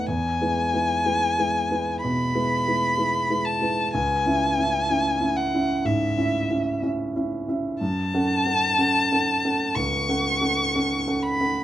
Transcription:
0.00 0.08 E2 soft
0.00 0.10 A3 soft
0.00 0.10 D#4 soft
0.00 0.10 B4 soft
0.07 0.39 E2 medium
0.07 2.01 G#5 medium
0.41 0.70 G#3 soft
0.41 0.70 E4 soft
0.41 0.70 B4 soft
0.74 1.02 G#3 soft
0.74 1.02 E4 soft
0.74 1.03 B4 soft
1.06 1.34 G#3 soft
1.06 1.35 E4 soft
1.06 1.35 B4 soft
1.39 1.67 G#3 soft
1.39 1.67 E4 soft
1.39 1.67 B4 soft
1.71 1.99 G#3 soft
1.71 2.00 E4 soft
1.71 2.00 B4 soft
2.02 2.34 B2 soft
2.02 3.47 B5 medium
2.35 2.63 G#3 soft
2.35 2.63 E4 soft
2.35 2.63 B4 soft
2.67 2.95 G#3 soft
2.67 2.95 E4 soft
2.67 2.95 B4 soft
2.98 3.26 G#3 soft
2.98 3.26 E4 soft
2.98 3.26 B4 soft
3.30 3.58 G#3 soft
3.30 3.58 E4 soft
3.30 3.59 B4 soft
3.45 3.93 A5 medium
3.61 3.90 G#3 soft
3.61 3.90 E4 soft
3.61 3.91 B4 soft
3.94 4.25 C#2 medium
3.94 5.38 G#5 medium
4.26 4.54 C#4 soft
4.26 4.54 E4 soft
4.26 4.55 E5 soft
4.58 4.86 C#4 soft
4.58 4.86 E4 soft
4.58 4.86 E5 soft
4.89 5.18 C#4 soft
4.89 5.18 E4 soft
4.89 5.18 E5 soft
5.20 5.49 C#4 soft
5.20 5.50 E4 soft
5.20 5.50 E5 soft
5.37 5.87 F#5 medium
5.54 5.83 C#4 soft
5.54 5.83 E4 soft
5.54 5.83 E5 soft
5.85 6.16 G#2 medium
5.85 6.83 E5 medium
6.17 6.47 C#4 soft
6.17 6.47 E4 soft
6.17 6.47 E5 soft
6.50 6.79 C#4 soft
6.50 6.80 E4 soft
6.50 6.80 E5 soft
6.83 7.12 C#4 soft
6.83 7.12 E4 soft
6.83 7.12 E5 soft
7.16 7.45 C#4 soft
7.16 7.45 E4 soft
7.16 7.45 E5 soft
7.48 7.77 C#4 soft
7.48 7.77 E4 soft
7.48 7.77 E5 soft
7.81 8.12 F#2 medium
7.81 9.77 A5 loud
8.14 8.43 C#4 soft
8.14 8.43 A4 soft
8.14 8.43 F#5 soft
8.46 8.75 C#4 soft
8.46 8.75 A4 soft
8.46 8.75 F#5 soft
8.78 9.07 C#4 soft
8.78 9.08 A4 soft
8.78 9.08 F#5 soft
9.11 9.40 C#4 soft
9.11 9.41 A4 soft
9.11 9.41 F#5 soft
9.45 9.73 C#4 soft
9.45 9.73 A4 soft
9.45 9.74 F#5 soft
9.75 10.07 C#2 soft
9.75 11.24 C#6 medium
10.09 10.38 C#4 soft
10.09 10.38 A4 soft
10.09 10.38 F#5 soft
10.41 10.70 C#4 soft
10.41 10.71 A4 soft
10.41 10.71 F#5 soft
10.75 11.04 C#4 soft
10.75 11.04 A4 soft
10.75 11.04 F#5 soft
11.07 11.37 C#4 soft
11.07 11.37 A4 soft
11.07 11.37 F#5 soft
11.22 11.64 B5 medium
11.40 11.64 C#4 soft
11.40 11.64 A4 soft
11.40 11.64 F#5 soft

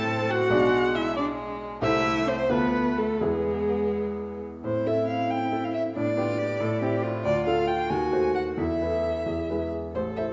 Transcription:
0.00 0.54 A2 medium
0.00 0.54 A3 medium
0.00 0.50 C4 medium
0.00 0.54 E4 medium
0.00 0.31 A4 medium
0.00 0.54 C5 medium
0.00 0.32 A5 medium
0.30 0.96 F#4 medium
0.30 0.97 F#5 loud
0.50 1.78 B1 medium
0.50 1.78 G#3 medium
0.50 1.16 G#3 medium
0.50 1.79 D4 medium
0.50 1.79 D5 medium
0.95 1.17 E4 medium
0.95 1.16 E5 medium
1.17 1.82 G#3 medium
1.17 1.26 D4 medium
1.17 1.25 D5 medium
1.81 2.48 C2 medium
1.81 2.48 A3 medium
1.81 2.47 A3 medium
1.81 2.48 E4 medium
1.81 2.28 E4 medium
1.81 2.49 C5 medium
1.81 2.29 E5 loud
2.27 2.50 C4 medium
2.27 2.53 C5 medium
2.49 3.19 D2 medium
2.49 3.19 A3 soft
2.49 3.24 A3 medium
2.49 2.97 B3 medium
2.49 3.20 F4 soft
2.49 3.20 B4 medium
2.49 2.99 B4 medium
2.98 3.24 A3 medium
2.98 3.23 A4 medium
3.21 4.59 E2 medium
3.21 4.60 G#3 soft
3.21 4.41 G#3 medium
3.21 4.44 B3 medium
3.21 4.60 E4 soft
3.21 4.41 G#4 medium
3.21 4.60 B4 soft
4.64 4.85 A2 soft
4.64 5.92 C4 medium
4.64 5.91 E4 medium
4.64 4.88 C5 medium
4.86 5.48 A3 soft
4.86 5.48 E4 soft
4.86 5.48 A4 soft
4.86 5.07 E5 medium
5.08 5.32 F5 medium
5.30 5.66 G5 medium
5.52 5.91 A3 soft
5.52 5.91 E4 soft
5.52 5.92 A4 soft
5.64 5.73 F5 medium
5.74 5.82 E5 medium
5.96 6.17 A2 medium
5.96 6.56 B3 medium
5.96 6.17 D4 medium
5.96 7.01 D5 medium
6.17 6.56 B3 soft
6.17 6.57 D4 soft
6.17 6.40 F4 medium
6.17 6.57 G4 soft
6.38 6.63 G4 medium
6.60 6.81 A2 medium
6.60 7.21 E4 medium
6.60 6.82 A4 medium
6.82 7.20 C4 soft
6.82 7.21 E4 medium
6.82 7.04 G4 medium
6.82 7.21 G4 medium
7.03 7.90 F4 medium
7.24 7.46 D2 medium
7.24 7.86 F4 medium
7.24 7.45 D5 medium
7.46 7.86 A3 soft
7.46 7.86 F4 soft
7.46 7.87 A4 soft
7.46 7.69 F5 medium
7.68 7.91 G5 medium
7.90 8.12 D#2 medium
7.90 8.60 F#4 medium
7.90 8.54 F#4 medium
7.90 8.35 G#5 medium
8.12 8.54 A3 soft
8.12 8.54 F#4 soft
8.12 8.54 C5 soft
8.35 8.43 F#5 medium
8.57 8.80 E2 medium
8.57 9.61 E4 medium
8.57 9.23 A4 soft
8.57 9.70 E5 medium
8.81 9.23 A3 soft
8.81 9.23 E4 soft
8.81 9.23 B4 soft
9.26 9.48 E2 soft
9.26 9.71 G#4 soft
9.50 9.91 G#3 soft
9.50 9.91 E4 soft
9.50 9.91 B4 soft
9.95 10.17 A1 soft
9.95 10.32 A4 soft
9.95 10.32 A4 medium
9.95 10.03 C5 medium
10.17 10.32 A3 soft
10.17 10.32 E4 soft
10.17 10.32 C5 soft
10.17 10.25 E5 medium

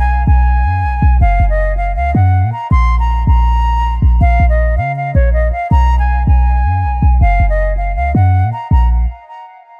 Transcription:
0.00 0.25 B1 loud
0.00 0.26 G#5 medium
0.27 0.66 B1 loud
0.27 1.17 G#5 medium
0.65 0.85 F#2 loud
0.84 1.01 B1 loud
1.02 1.20 B1 loud
1.21 1.39 F#1 loud
1.21 1.48 F5 loud
1.40 1.98 F#1 loud
1.50 1.76 D#5 medium
1.77 1.95 F5 medium
1.96 2.14 C#2 loud
1.96 2.14 F5 medium
2.15 2.45 F#2 loud
2.15 2.50 F#5 medium
2.43 2.52 A#2 loud
2.52 2.70 A#5 medium
2.71 3.25 A#1 loud
2.71 2.98 C6 loud
3.00 3.26 A#5 medium
3.27 3.99 A#1 loud
3.27 3.94 A#5 medium
4.02 4.20 A#1 loud
4.21 4.39 A#1 loud
4.21 4.48 F5 loud
4.40 4.79 A#1 loud
4.49 4.75 D#5 medium
4.77 5.13 C#3 loud
4.77 4.95 F5 medium
4.96 5.14 F5 medium
5.15 5.51 A#1 loud
5.15 5.32 C#5 medium
5.33 5.51 D#5 medium
5.52 5.70 F5 medium
5.71 6.25 B1 loud
5.71 5.98 A#5 loud
5.99 6.25 G#5 medium
6.27 6.66 B1 loud
6.27 7.17 G#5 medium
6.65 6.85 F#2 loud
6.84 7.01 B1 loud
7.02 7.20 B1 loud
7.21 7.39 F#1 loud
7.21 7.48 F5 loud
7.40 7.98 F#1 loud
7.50 7.76 D#5 medium
7.77 7.95 F5 medium
7.96 8.14 C#2 loud
7.96 8.14 F5 medium
8.15 8.45 F#2 loud
8.15 8.50 F#5 medium
8.44 8.52 A#2 loud
8.53 8.70 A#5 medium
8.71 9.06 A#1 loud
8.71 8.89 A#5 medium

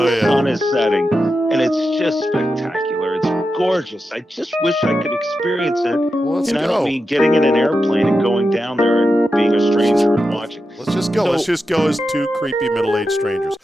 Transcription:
0.07 0.14 A#4 loud
0.22 0.54 A#2 medium
0.22 0.55 F3 medium
0.22 0.55 G#3 medium
0.22 0.55 D4 medium
0.22 0.41 G#4 loud
0.61 1.14 G#4 loud
1.11 1.27 A#2 medium
1.11 1.27 F3 medium
1.11 1.27 G#3 medium
1.11 1.27 D4 medium
1.11 1.67 E4 medium
1.67 2.21 D#4 medium
2.22 2.37 G#4 medium
2.34 2.67 C3 soft
2.34 2.67 A#3 medium
2.34 2.68 D#4 medium
2.34 2.67 G4 medium
2.34 2.53 G4 medium
2.75 3.75 A4 medium
3.23 3.39 F3 medium
3.23 3.40 A3 medium
3.23 3.40 D#4 medium
3.23 3.40 G4 medium
4.53 4.86 D#5 medium
4.83 4.99 A#2 medium
4.83 4.99 F3 medium
4.83 4.99 G#3 medium
4.83 5.00 D4 medium
4.87 5.02 C#5 medium
5.05 5.38 D5 medium
5.39 5.55 A#4 medium
5.59 5.92 F4 medium
5.93 6.08 D4 medium
6.13 6.46 C#4 medium
6.47 6.56 A#3 medium
7.19 7.67 A#3 medium
7.19 7.66 D#4 medium
7.19 7.66 G4 medium
7.19 7.67 A#4 medium
7.72 8.56 G3 soft
7.72 8.20 C#4 soft
7.72 8.20 D#4 soft
7.72 8.55 G4 medium
8.03 8.19 A#2 medium
8.03 8.19 F3 medium
8.03 8.19 G#3 medium
8.03 8.20 D4 medium
8.79 9.26 A#3 medium
8.79 9.26 D4 medium
8.79 9.26 F4 medium
8.79 9.26 A#4 medium
9.32 10.16 G#3 medium
9.32 10.16 D4 medium
9.32 10.16 F4 medium
9.32 10.15 G#4 medium
10.17 10.33 A#2 medium
10.17 10.33 F3 medium
10.17 10.33 G#3 medium
10.17 10.33 D4 medium
10.87 11.20 A#2 soft
10.87 11.20 F3 medium
10.87 11.20 G#3 medium
10.87 11.20 D4 medium
11.77 11.93 A#2 medium
11.77 11.93 F3 medium
11.77 11.93 G#3 medium
11.77 11.93 D4 medium
11.99 12.46 C5 medium
12.52 12.85 A#4 medium
12.87 13.02 G#4 medium
13.07 13.54 G4 medium

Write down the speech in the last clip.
and the yeah. sun is setting. And it's just spectacular. It's gorgeous. I just wish I could experience it. Well, let's and go. I don't mean getting in an airplane and going down there and being a stranger and let's- watching. Let's just go. So- let's just go as two creepy middle-aged strangers.